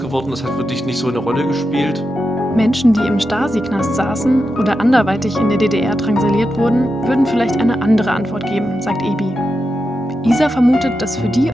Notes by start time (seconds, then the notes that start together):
0.03 F#1 F#2
0.45 F#3 A#3 C#4 C#5 C#6
0.90 F#3 A#3 C#4
1.32 F#1 F#2 A#4 A#5
1.74 F#3 A#3 C#4 G#4 G#5
2.16 F#3 A#3 C#4 F#4 F#5
2.37 G#4 G#5
2.50 F1 F2
2.97 G#3 B3 D4 F5 F6
3.39 G#3 B3 D4
3.79 F1 F2 C#5 C#6
4.19 G#3 B3 D4
4.56 G#3 B3 D4 D#5 D#6
4.89 F#2
4.96 F#1
5.35 F#3 A#3 C#4 C#5 C#6
5.76 F#3 A#3 C#4
6.16 C#1 C#2 A#4 A#5
6.58 F3 G#3 C#4 G#4 G#5
7.03 F3 G#3 C#4 F#4 F#5
7.26 F4 F5
7.48 F#1 F#2 F#4 F#5
7.96 F#3 A#3 C#4
8.43 F#3 A#3 C#4 F#5
8.89 F#1 F#2 A#5
9.36 F#3 A#3 C#4 G#5
9.86 F#3 A#3 C#4
10.26 D#2
10.31 F#5
10.73 F#3 F5
11.17 A#2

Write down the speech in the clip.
geworden. Das hat für dich nicht so eine Rolle gespielt. Menschen, die im Stasi-Knast saßen oder anderweitig in der DDR drangsaliert wurden, würden vielleicht eine andere Antwort geben, sagt Ebi. Isa vermutet, dass für die